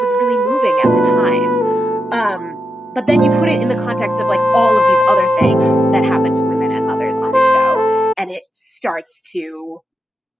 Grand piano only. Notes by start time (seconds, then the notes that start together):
Already playing: C3 G3 D4 E4 G4
0.84 B2 F3 A3 D4 B4
3.08 A#2 F3
3.14 G#3 D4
3.19 C5
5.41 A2 E3 G3 C4 C5